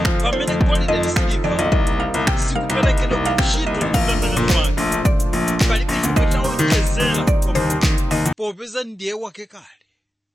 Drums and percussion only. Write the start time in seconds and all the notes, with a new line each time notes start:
0.05 finger snap, kick
0.20 closed hi-hat
0.47 closed hi-hat
0.61 kick
0.75 closed hi-hat
1.03 closed hi-hat
1.16 finger snap, kick
1.31 closed hi-hat
1.59 closed hi-hat
1.72 kick
1.87 closed hi-hat
2.14 closed hi-hat
2.27 finger snap, kick
2.42 closed hi-hat
2.70 finger snap, closed hi-hat
2.83 kick
2.98 closed hi-hat
3.25 closed hi-hat
3.38 finger snap, kick
3.54 closed hi-hat
3.81 closed hi-hat
3.94 kick, crash, shaker
4.09 closed hi-hat, shaker
4.22 open hi-hat, shaker
4.37 closed hi-hat, shaker
4.50 kick, clap, shaker
4.64 closed hi-hat, shaker
4.78 open hi-hat, shaker
4.92 closed hi-hat, shaker
5.05 kick, shaker
5.20 closed hi-hat, shaker
5.33 open hi-hat, shaker
5.48 closed hi-hat, shaker
5.61 kick, clap, shaker
5.76 closed hi-hat, shaker
5.89 open hi-hat, shaker
6.03 closed hi-hat, shaker
6.16 kick, shaker
6.31 closed hi-hat, shaker
6.44 open hi-hat, shaker
6.59 closed hi-hat, shaker
6.72 kick, clap, shaker
6.87 closed hi-hat, shaker
7.00 open hi-hat, shaker
7.14 closed hi-hat, shaker
7.27 kick, shaker
7.42 closed hi-hat, shaker
7.55 open hi-hat, shaker
7.70 closed hi-hat, shaker
7.83 kick, clap, shaker
7.98 closed hi-hat, shaker
8.11 open hi-hat, shaker
8.26 closed hi-hat, shaker